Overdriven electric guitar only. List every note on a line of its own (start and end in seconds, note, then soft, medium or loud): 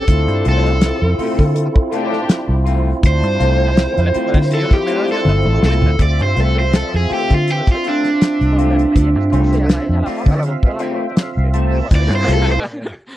0.00 0.45 A4 medium
0.49 2.65 A4 loud
3.07 4.49 C5 loud
4.55 4.73 A4 medium
4.73 5.09 G4 medium
5.12 5.63 A4 medium
5.66 6.00 A4 medium
6.02 6.20 D5 loud
6.23 6.40 C5 medium
6.40 6.58 A4 medium
6.59 6.74 C5 medium
6.76 6.94 A4 medium
6.96 7.12 G#4 medium
7.13 7.34 G4 medium
7.34 7.50 F4 medium
7.50 7.69 G4 medium
7.72 7.86 F4 medium
7.88 10.04 D4 medium
11.95 12.13 D5 loud
12.15 12.30 C5 medium
12.33 12.50 A4 medium
12.52 12.60 C5 medium